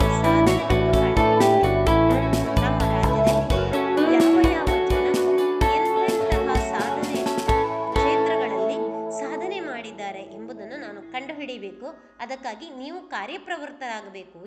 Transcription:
0.00 picked electric bass A1, twelve-string acoustic guitar E3 A3 C#4 E4, clean electric guitar C#4 A4, kick, closed hi-hat
0.24 clean electric guitar D4 E4 B4, closed hi-hat
0.35 twelve-string acoustic guitar A3 C#4 E4
0.47 clean electric guitar E4 F#4 C#5, snare, closed hi-hat
0.59 twelve-string acoustic guitar A2 E3 A3 C#4 E4
0.70 picked electric bass A1, clean electric guitar D4 F#4 B4, kick, closed hi-hat
0.93 twelve-string acoustic guitar E3 A3 C#4 E4, clean electric guitar C#4 A4, kick, snare, closed hi-hat
1.16 picked electric bass A2, twelve-string acoustic guitar A2 E3 A3 C#4 E4, clean electric guitar D4 A4 B4, kick, closed hi-hat
1.40 clean electric guitar G4, snare, closed hi-hat
1.51 twelve-string acoustic guitar A3 C#4 E4
1.63 picked electric bass G1, clean electric guitar D4 F#4 B4, closed hi-hat
1.86 picked electric bass A1, twelve-string acoustic guitar E3 A3 C#4 E4, clean electric guitar C#4 E4 A4, kick, closed hi-hat
2.09 clean electric guitar C#4, closed hi-hat
2.22 clean electric guitar A3 F#4, twelve-string acoustic guitar A3 C#4 E4
2.33 snare, closed hi-hat
2.45 twelve-string acoustic guitar A2 E3 A3 C#4 E4
2.56 picked electric bass A1, clean electric guitar D4 B4, kick, closed hi-hat
2.80 twelve-string acoustic guitar E3 A3 C#4 E4, clean electric guitar C#4 A4, kick, closed hi-hat
3.03 picked electric bass C#2, twelve-string acoustic guitar A2 E3 A3 C#4 E4, kick, closed hi-hat
3.27 snare, closed hi-hat
3.39 twelve-string acoustic guitar A3 C#4 E4
3.50 picked electric bass F#1, twelve-string acoustic guitar F#2 C#3 F#3 A3 C#4, clean electric guitar F#4 B4, kick, closed hi-hat
3.73 clean electric guitar C#4 A4, closed hi-hat
3.97 clean electric guitar D4 E4 B4, closed hi-hat
4.09 twelve-string acoustic guitar F#3 A3 C#4
4.20 clean electric guitar F#4 C#5, snare, closed hi-hat
4.32 twelve-string acoustic guitar F#2 C#3 F#3 A3 C#4
4.44 clean electric guitar D4 F#4 B4, kick, closed hi-hat
4.66 twelve-string acoustic guitar C#3 F#3 A3 C#4, clean electric guitar C#4 F#4 A4, kick, snare, closed hi-hat
4.90 twelve-string acoustic guitar F#2 F#3 A3 C#4, clean electric guitar D4 B4, kick, closed hi-hat
5.14 snare, closed hi-hat
5.26 twelve-string acoustic guitar F#3 A3 C#4
5.38 clean electric guitar D4 B4, closed hi-hat
5.61 twelve-string acoustic guitar C#3 F#3 A3 C#4, clean electric guitar C#4 A4, kick, closed hi-hat
5.85 closed hi-hat
5.96 twelve-string acoustic guitar F#3 A3 C#4, clean electric guitar C#4 A4
6.08 snare, closed hi-hat
6.20 twelve-string acoustic guitar F#2 C#3 F#3 A3 C#4
6.31 clean electric guitar A3 F#4, kick, closed hi-hat
6.54 twelve-string acoustic guitar C#3 F#3 A3 C#4, clean electric guitar A3 F#4, kick, snare
6.78 twelve-string acoustic guitar F#2 C#3 F#3 A3 C#4, snare
7.03 snare
7.13 twelve-string acoustic guitar F#3 A3 C#4, snare
7.26 clean electric guitar C#4 A4, snare
7.38 snare
7.45 twelve-string acoustic guitar A2 E3, clean electric guitar C#4 A4, kick
7.49 twelve-string acoustic guitar A3, ride
7.54 twelve-string acoustic guitar C#4 E4
7.92 twelve-string acoustic guitar A2 E3, clean electric guitar C#4 A4, kick, ride
7.98 twelve-string acoustic guitar A3 C#4
8.03 twelve-string acoustic guitar E4

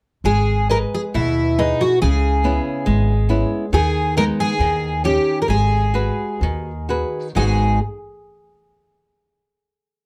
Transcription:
0.24 upright bass G#1, nylon-string guitar G#3, twelve-string acoustic guitar G#4
0.69 nylon-string guitar G#4 B4 D#5, twelve-string acoustic guitar A#4
0.95 twelve-string acoustic guitar G#4
1.14 upright bass D#2, nylon-string guitar B2, twelve-string acoustic guitar E4
1.58 nylon-string guitar D#4 G#4 B4, twelve-string acoustic guitar D#4
1.81 twelve-string acoustic guitar F#4
2.02 upright bass C#2, nylon-string guitar C#3, twelve-string acoustic guitar G#4
2.44 nylon-string guitar B3 C#4 E4
2.86 upright bass G#1, nylon-string guitar G#3
3.29 nylon-string guitar B3 C#4 E4
3.73 upright bass D#2, nylon-string guitar D#3, twelve-string acoustic guitar G#4
4.17 nylon-string guitar G#3 B3 D#4, twelve-string acoustic guitar A#4
4.40 twelve-string acoustic guitar G#4
4.59 upright bass D#2, nylon-string guitar D#3
5.04 nylon-string guitar C#4 D#4 G4, twelve-string acoustic guitar G4
5.42 twelve-string acoustic guitar A#4
5.48 upright bass G#1, nylon-string guitar G#3, twelve-string acoustic guitar G#4
5.94 nylon-string guitar F#4 G#4 B4
6.41 upright bass D#2, nylon-string guitar D#3
6.89 nylon-string guitar F#4 G#4 B4
7.35 upright bass G#1, nylon-string guitar G#2 D#3 G#3 B3 D#4 F#4, twelve-string acoustic guitar G#4

